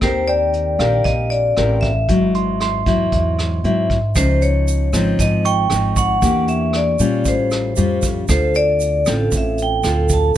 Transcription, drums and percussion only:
0.01 kick, cross-stick, closed hi-hat
0.27 closed hi-hat
0.53 closed hi-hat
0.79 cross-stick, closed hi-hat
1.05 kick, closed hi-hat
1.31 closed hi-hat
1.57 cross-stick, closed hi-hat
1.82 kick, closed hi-hat
2.09 kick, closed hi-hat
2.34 closed hi-hat
2.60 cross-stick, closed hi-hat
2.86 kick, closed hi-hat
3.12 kick, closed hi-hat
3.39 cross-stick, closed hi-hat
3.64 closed hi-hat
3.90 kick, closed hi-hat
4.15 kick, cross-stick, closed hi-hat, shaker
4.42 closed hi-hat, shaker
4.67 closed hi-hat, shaker
4.93 cross-stick, closed hi-hat, shaker
5.19 kick, closed hi-hat, shaker
5.44 closed hi-hat, shaker
5.70 cross-stick, closed hi-hat, shaker
5.96 kick, closed hi-hat, shaker
6.22 kick, closed hi-hat, shaker
6.47 closed hi-hat, shaker
6.73 cross-stick, closed hi-hat
6.99 closed hi-hat, shaker
7.25 kick, closed hi-hat, shaker
7.50 cross-stick, closed hi-hat, shaker
7.76 closed hi-hat, shaker
8.02 kick, closed hi-hat, shaker
8.28 kick, cross-stick, closed hi-hat, shaker
8.54 closed hi-hat, shaker
8.80 closed hi-hat, shaker
9.06 cross-stick, closed hi-hat, shaker
9.32 kick, closed hi-hat, shaker
9.58 closed hi-hat, shaker
9.83 cross-stick, closed hi-hat, shaker
10.09 kick, closed hi-hat, shaker

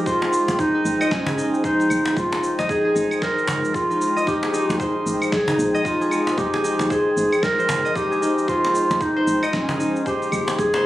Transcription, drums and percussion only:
0.06 kick, cabasa
0.22 cajon slap
0.33 cabasa
0.48 cajon slap, cabasa
0.59 kick, cabasa
0.85 cabasa
1.01 cabasa, claves
1.11 kick, snare, cabasa
1.27 cajon bass, cabasa
1.38 cabasa
1.54 cabasa
1.64 kick, cabasa
1.80 cajon slap, cabasa
1.90 cabasa, claves
2.05 cajon slap, cabasa
2.17 kick, cabasa
2.32 cajon slap
2.43 cabasa
2.59 cajon slap, cabasa
2.69 kick, cabasa
2.96 cabasa
3.11 cabasa, claves
3.22 kick, snare, cabasa
3.38 cabasa
3.47 cajon bass, cajon slap, cabasa
3.65 cabasa
3.74 kick, cabasa
3.91 cabasa
4.01 cabasa
4.17 cabasa
4.27 kick, cabasa
4.43 cajon slap
4.54 cabasa
4.70 cajon slap, cabasa
4.80 kick, cabasa
5.07 cabasa
5.22 cabasa, claves
5.32 kick, snare, cabasa
5.48 cajon bass, cabasa
5.59 cabasa
5.75 cabasa
5.85 kick, cabasa
6.01 cajon slap, cabasa
6.11 cabasa, claves
6.27 cajon slap, cabasa
6.38 kick, cabasa
6.54 cajon slap
6.64 cabasa
6.79 cajon slap, cabasa
6.90 kick, cabasa
7.17 cabasa
7.33 cabasa, claves
7.43 kick, snare, cabasa
7.59 cabasa
7.69 cajon bass, cajon slap, cabasa
7.85 cabasa
7.95 kick, cabasa
8.12 cabasa
8.22 cabasa
8.38 cabasa
8.48 kick, cabasa
8.65 cajon slap
8.75 cabasa
8.91 cajon slap, cabasa
9.01 kick, cabasa
9.27 cabasa
9.43 cabasa, claves
9.53 kick, snare, cabasa
9.69 cajon bass, cabasa
9.80 cabasa
9.96 cabasa
10.06 kick, cabasa
10.22 cajon slap, cabasa
10.32 cabasa, claves
10.48 cajon slap, cabasa
10.59 kick, cabasa
10.74 cajon slap

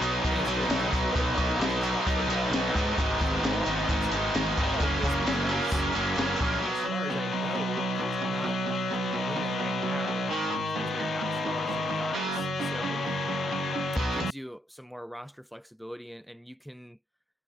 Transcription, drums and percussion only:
0.02 closed hi-hat, shaker
0.25 kick, closed hi-hat, shaker
0.48 closed hi-hat, shaker
0.70 snare, closed hi-hat, tambourine, shaker
0.93 kick, closed hi-hat, shaker
1.16 kick, closed hi-hat, shaker
1.38 kick, closed hi-hat, shaker
1.61 snare, closed hi-hat, tambourine, shaker
1.84 closed hi-hat, shaker
2.07 kick, closed hi-hat, shaker
2.30 closed hi-hat, shaker
2.53 snare, closed hi-hat, tambourine, shaker
2.75 kick, closed hi-hat, shaker
2.98 kick, closed hi-hat, shaker
3.21 kick, closed hi-hat, shaker
3.44 snare, closed hi-hat, tambourine, shaker
3.66 closed hi-hat, shaker
3.89 kick, closed hi-hat, shaker
4.12 closed hi-hat, shaker
4.33 snare, closed hi-hat, tambourine, shaker
4.57 kick, closed hi-hat, shaker
4.80 kick, closed hi-hat, shaker
5.04 kick, closed hi-hat, shaker
5.14 shaker
5.27 snare, closed hi-hat, tambourine, shaker
5.49 closed hi-hat
5.59 shaker
5.71 kick, closed hi-hat, shaker
5.92 closed hi-hat, shaker
6.04 shaker
6.15 closed hi-hat, tambourine, shaker
6.19 snare
6.36 shaker
6.41 kick, closed hi-hat
6.48 shaker
13.97 kick, closed hi-hat
14.20 closed hi-hat

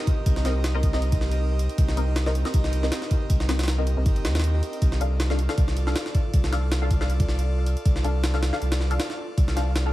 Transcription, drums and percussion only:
0.07 kick, closed hi-hat
0.26 kick, closed hi-hat
0.36 snare
0.45 snare, closed hi-hat
0.64 snare, closed hi-hat
0.83 kick, closed hi-hat
0.93 snare
1.02 closed hi-hat
1.12 kick, closed hi-hat
1.21 snare
1.31 closed hi-hat
1.59 closed hi-hat
1.69 closed hi-hat
1.78 kick, closed hi-hat
1.88 snare
1.97 closed hi-hat
2.16 snare, closed hi-hat
2.26 snare
2.35 closed hi-hat
2.45 snare
2.54 kick, closed hi-hat
2.64 snare
2.73 closed hi-hat
2.83 snare
2.92 snare, closed hi-hat
3.02 snare
3.11 kick, closed hi-hat
3.30 kick, closed hi-hat
3.40 snare
3.49 snare, closed hi-hat
3.59 snare, closed hi-hat
3.63 snare, closed hi-hat
3.68 snare, closed hi-hat
3.87 closed hi-hat
4.06 kick, closed hi-hat
4.16 closed hi-hat
4.25 snare, closed hi-hat
4.35 snare, closed hi-hat
4.39 snare, closed hi-hat
4.44 closed hi-hat
4.63 closed hi-hat
4.73 closed hi-hat
4.82 kick, closed hi-hat
4.92 snare
5.01 closed hi-hat
5.20 snare, closed hi-hat
5.30 snare
5.39 closed hi-hat
5.49 snare
5.58 kick, closed hi-hat
5.68 snare
5.77 closed hi-hat
5.87 snare
5.96 snare, closed hi-hat
6.06 snare
6.15 kick, closed hi-hat
6.34 kick, closed hi-hat
6.44 snare
6.53 snare, closed hi-hat
6.72 snare, closed hi-hat
6.91 kick, closed hi-hat
7.01 snare
7.10 closed hi-hat
7.20 kick, closed hi-hat
7.29 snare
7.39 closed hi-hat
7.66 closed hi-hat
7.77 closed hi-hat
7.86 kick, closed hi-hat
7.96 snare
8.05 closed hi-hat
8.24 snare, closed hi-hat
8.34 snare
8.43 snare, closed hi-hat
8.53 snare
8.62 closed hi-hat
8.72 snare, closed hi-hat
8.81 snare
8.91 closed hi-hat
9.00 snare, closed hi-hat
9.10 snare
9.38 kick, closed hi-hat
9.48 snare
9.57 snare, closed hi-hat
9.76 snare, closed hi-hat

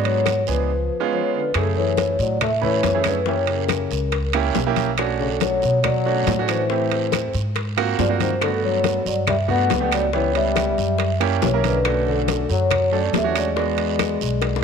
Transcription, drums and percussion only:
0.04 high bongo, high conga, high timbale
0.26 high bongo, high conga, high timbale, low timbale, short guiro, claves
0.47 high conga, short guiro
1.54 high bongo, high conga, high timbale, long guiro, claves
1.76 high bongo, high conga
1.97 high bongo, high conga, high timbale, low timbale, short guiro
2.19 high bongo, high conga, short guiro
2.41 high bongo, high conga, low conga, high timbale, long guiro, claves
2.63 high conga, low conga
2.83 high bongo, low bongo, high conga, high timbale, low timbale, short guiro
3.04 high bongo, high conga, high timbale, short guiro, claves
3.26 high bongo, high conga, long guiro
3.47 high bongo, high conga, high timbale
3.68 high bongo, high conga, high timbale, low timbale, short guiro, claves
3.91 high conga, short guiro
4.12 high bongo, high conga, high timbale, long guiro
4.33 high bongo, high conga, high timbale, claves
4.55 high bongo, low bongo, high conga, low timbale, short guiro
4.76 high bongo, high conga, high timbale, short guiro
4.97 high bongo, high conga, high timbale, long guiro, claves
5.20 high bongo, high conga
5.40 high bongo, high conga, high timbale, low timbale, short guiro
5.62 high bongo, high conga, short guiro
5.84 high bongo, high conga, low conga, high timbale, long guiro, claves
6.06 high conga
6.27 high bongo, low bongo, high conga, high timbale, low timbale, short guiro
6.48 high bongo, high timbale, short guiro, claves
6.70 high bongo, high conga, long guiro
6.92 high bongo, high conga, high timbale
7.12 high bongo, high conga, high timbale, low timbale, short guiro, claves
7.33 high conga, short guiro
7.55 high bongo, high conga, high timbale, long guiro
7.77 high bongo, high conga, high timbale, claves
7.99 high bongo, low bongo, high conga, low timbale, short guiro
8.20 high bongo, high conga, high timbale, short guiro
8.41 high bongo, high conga, high timbale, long guiro, claves
8.63 high bongo, high conga
8.84 high bongo, high conga, high timbale, low timbale, short guiro
9.06 high bongo, high conga, short guiro
9.27 high bongo, high conga, low conga, high timbale, long guiro, claves
9.48 high conga, low conga
9.70 high bongo, low bongo, high conga, high timbale, low timbale, short guiro
9.92 high bongo, high timbale, short guiro, claves
10.13 high bongo, high conga, long guiro
10.35 high bongo, high conga, high timbale
10.56 high bongo, high conga, high timbale, low timbale, short guiro, claves
10.78 high conga, short guiro
10.98 high bongo, high conga, high timbale, long guiro
11.20 high bongo, high conga, high timbale, claves
11.42 high bongo, low bongo, high conga, low timbale, short guiro
11.64 high bongo, high conga, high timbale, short guiro
11.85 high bongo, high conga, high timbale, long guiro, claves
12.07 high bongo, high conga
12.28 high bongo, high conga, high timbale, low timbale, short guiro
12.49 high bongo, high conga, short guiro
12.71 high bongo, high conga, low conga, high timbale, long guiro, claves
12.92 high conga
13.13 high bongo, low bongo, high conga, high timbale, low timbale, short guiro
13.36 high bongo, high timbale, short guiro, claves
13.56 high bongo, high conga, long guiro
13.77 high bongo, high conga, high timbale
13.99 high bongo, high conga, high timbale, low timbale, short guiro, claves
14.20 high conga, short guiro
14.42 high bongo, high conga, high timbale, long guiro
14.56 high bongo

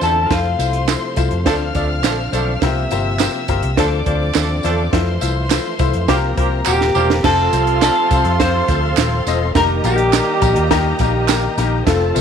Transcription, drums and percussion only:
0.01 snare, closed hi-hat, tambourine
0.31 kick, snare, closed hi-hat, tambourine
0.60 closed hi-hat, tambourine
0.73 closed hi-hat
0.88 snare, clap, closed hi-hat, tambourine
1.16 kick, closed hi-hat, tambourine
1.31 closed hi-hat
1.46 kick, snare, closed hi-hat, tambourine
1.75 kick, closed hi-hat, tambourine
2.04 snare, clap, closed hi-hat, tambourine
2.33 closed hi-hat, tambourine
2.62 kick, snare, closed hi-hat, tambourine
2.91 closed hi-hat, tambourine
3.19 snare, clap, closed hi-hat, tambourine
3.48 kick, closed hi-hat, tambourine
3.63 closed hi-hat
3.77 kick, snare, closed hi-hat, tambourine
4.06 kick, closed hi-hat
4.35 snare, clap, closed hi-hat, tambourine
4.63 snare, closed hi-hat, tambourine
4.93 kick, snare, closed hi-hat
5.21 closed hi-hat, tambourine
5.50 snare, clap, closed hi-hat, tambourine
5.79 kick, closed hi-hat, tambourine
5.94 closed hi-hat
6.08 kick, snare, closed hi-hat, tambourine
6.38 kick, closed hi-hat
6.66 clap, tambourine
6.81 snare
6.95 tambourine
7.10 snare
7.24 kick, snare, crash, tambourine
7.53 closed hi-hat, tambourine
7.67 closed hi-hat
7.82 snare, clap, closed hi-hat, tambourine
8.10 kick, closed hi-hat, tambourine
8.25 closed hi-hat
8.40 kick, snare, closed hi-hat, tambourine
8.68 kick, closed hi-hat, tambourine
8.97 snare, clap, closed hi-hat, tambourine
9.27 snare, closed hi-hat, tambourine
9.55 kick, snare, closed hi-hat, tambourine
9.84 closed hi-hat, tambourine
9.98 closed hi-hat
10.13 snare, clap, closed hi-hat, tambourine
10.42 kick, closed hi-hat, tambourine
10.56 closed hi-hat
10.71 kick, snare, closed hi-hat, tambourine
10.99 kick, closed hi-hat, tambourine
11.28 snare, clap, closed hi-hat, tambourine
11.58 snare, closed hi-hat, tambourine
11.87 kick, snare, closed hi-hat, tambourine
12.16 closed hi-hat, tambourine

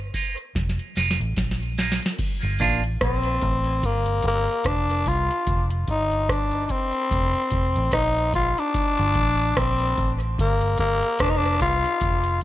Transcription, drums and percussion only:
0.14 kick, open hi-hat
0.38 closed hi-hat
0.55 kick, snare, closed hi-hat
0.69 snare
0.79 closed hi-hat
0.96 snare, open hi-hat
1.11 snare
1.21 closed hi-hat
1.37 kick, snare, closed hi-hat
1.51 snare
1.62 closed hi-hat
1.78 snare, open hi-hat
1.92 snare
2.03 snare, closed hi-hat
2.18 kick, closed hi-hat, crash
2.42 closed hi-hat
2.59 kick, closed hi-hat
2.84 closed hi-hat
3.01 kick, cross-stick, closed hi-hat
3.23 closed hi-hat
3.42 kick, closed hi-hat
3.64 closed hi-hat
3.83 kick, closed hi-hat
4.06 closed hi-hat
4.23 kick, closed hi-hat
4.48 closed hi-hat
4.64 kick, cross-stick, closed hi-hat
4.90 closed hi-hat
5.06 kick, open hi-hat
5.31 closed hi-hat
5.47 kick, closed hi-hat
5.71 closed hi-hat
5.88 kick, closed hi-hat
6.11 closed hi-hat
6.29 kick, cross-stick, closed hi-hat
6.51 closed hi-hat
6.69 kick, closed hi-hat
6.92 closed hi-hat
7.11 kick, closed hi-hat
7.34 closed hi-hat
7.51 kick, closed hi-hat
7.76 closed hi-hat
7.92 kick, cross-stick, closed hi-hat
8.18 closed hi-hat
8.34 kick, open hi-hat
8.58 closed hi-hat
8.74 kick, closed hi-hat
8.98 closed hi-hat
9.15 kick, closed hi-hat
9.39 closed hi-hat
9.57 kick, cross-stick, closed hi-hat
9.79 closed hi-hat
9.98 kick, closed hi-hat
10.20 closed hi-hat
10.39 kick, closed hi-hat
10.61 closed hi-hat
10.78 kick, closed hi-hat
11.03 closed hi-hat
11.19 kick, cross-stick, closed hi-hat
11.45 closed hi-hat
11.60 kick, open hi-hat
11.85 closed hi-hat
12.01 kick, closed hi-hat
12.24 closed hi-hat
12.41 closed hi-hat

